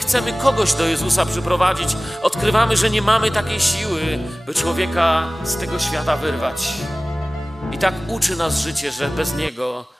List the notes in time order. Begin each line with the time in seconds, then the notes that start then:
Already playing: G1 A4 C5
0.01 G1 A5
0.08 G#1
0.13 A1 A2 D3 F3 A3 A4 D5 F5
0.17 F4
0.97 A1 A2 D3 F3 A3 F4 D5
1.13 C5
1.27 A4 E5
1.41 F5
1.51 C5 D5
1.66 D5
1.80 A1 A2 D3 F3 A3 F4 F5
1.95 E5
2.06 F5
2.21 D5
2.34 B1 B2 D3 F3 B3 F4 B4 D5 F5
2.48 E5
2.62 D5
2.76 B4
2.90 D5
3.03 E5
3.16 F1 F2 D3 F3 B3 F5
3.20 F4
3.32 D5
3.45 B4 D5 F5
3.59 E5
3.72 F5
3.85 D5
4.00 B1 B2 D3 F3 B3 F4 B4
4.13 E5
4.27 D5
4.40 F5
4.55 E2 E3 G#3 B3 G#4 B4 D5
5.38 B1 B2 E3 G#3 B3 E5
5.42 G#4
5.54 F5
5.67 G#4 B4 E5
5.81 G#5
5.96 G#5
6.09 F5
6.23 E2 E3 G#3 B3 G#4 E5
6.38 D5
6.51 C2 E5
6.58 B1
6.65 C2 F5
6.72 C#2
6.77 D2 D3 F3 A3 F4 A4 D5
6.81 F4
6.92 E5
7.07 F5
7.21 E5
7.34 F5
7.61 A1 A2 D3 F3 A3 F4
8.45 D2 D3 F3 A3 F4
8.73 F5
8.87 A5
9.00 B1 B2 D3 F3 B3 B4 D5 G#5
9.04 F4
9.15 A5
9.29 B5
9.44 D6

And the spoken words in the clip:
chcemy kogoś do Jezusa przyprowadzić, odkrywamy, że nie mamy takiej siły, by człowieka z tego świata wyrwać. I tak uczy nas życie, że bez Niego